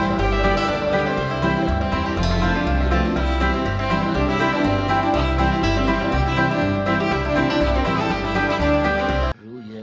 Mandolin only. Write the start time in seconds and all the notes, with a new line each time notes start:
0.43 B3 G4 D5 G5
0.93 B3 G4 D5 G5
1.42 C4 E4 C5 G5
1.92 C4 E4 C5 G5
2.41 C4 F4 C5 A5
2.90 C4 F4 C5 A5
3.40 C4 E4 C5 G5
3.90 C4 E4 C5 G5
4.39 C4 E4 C5 G5
4.89 C4 E4 C5 G5
5.38 C4 E4 C5 G5
5.87 C4 E4 C5 G5
6.37 C4 E4 C5 G5
6.86 C4 E4 C5 G5
7.35 C4 E4 C5 G5
7.84 C4 E4 C5 G5
8.35 B3 G4 D5 G5
8.84 B3 G4 D5 G5